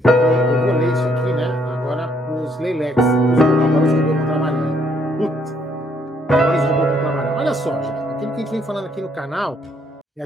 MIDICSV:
0, 0, Header, 1, 2, 480
1, 0, Start_track
1, 0, Key_signature, 5, "major"
1, 0, Tempo, 500000
1, 9612, End_track
2, 0, Start_track
2, 0, Title_t, "Grand piano"
2, 0, Program_c, 0, 0
2, 45, Note_on_c, 0, 47, 66
2, 57, Note_on_c, 0, 59, 65
2, 66, Note_on_c, 0, 70, 64
2, 76, Note_on_c, 0, 75, 77
2, 264, Control_c, 0, 64, 127
2, 2813, Note_off_c, 0, 47, 0
2, 2819, Note_off_c, 0, 59, 0
2, 2823, Note_off_c, 0, 70, 0
2, 2828, Note_off_c, 0, 75, 0
2, 2848, Note_on_c, 0, 47, 54
2, 2854, Note_on_c, 0, 59, 47
2, 2859, Note_on_c, 0, 70, 44
2, 2865, Note_on_c, 0, 78, 57
2, 3239, Note_on_c, 0, 51, 69
2, 3249, Note_on_c, 0, 61, 61
2, 3253, Note_off_c, 0, 47, 0
2, 3256, Note_off_c, 0, 59, 0
2, 3258, Note_off_c, 0, 70, 0
2, 3261, Note_off_c, 0, 78, 0
2, 3261, Note_on_c, 0, 67, 65
2, 3270, Control_c, 0, 64, 0
2, 3272, Note_on_c, 0, 75, 76
2, 3418, Control_c, 0, 64, 127
2, 6010, Note_off_c, 0, 51, 0
2, 6015, Note_off_c, 0, 61, 0
2, 6021, Note_off_c, 0, 67, 0
2, 6026, Note_off_c, 0, 75, 0
2, 6040, Note_on_c, 0, 49, 70
2, 6051, Note_on_c, 0, 61, 60
2, 6062, Note_on_c, 0, 71, 66
2, 6070, Control_c, 0, 64, 0
2, 6072, Note_on_c, 0, 75, 63
2, 6127, Note_off_c, 0, 75, 0
2, 6134, Note_on_c, 0, 76, 76
2, 6218, Control_c, 0, 64, 127
2, 9210, Note_off_c, 0, 49, 0
2, 9216, Note_off_c, 0, 61, 0
2, 9221, Note_off_c, 0, 71, 0
2, 9257, Note_off_c, 0, 76, 0
2, 9612, End_track
0, 0, End_of_file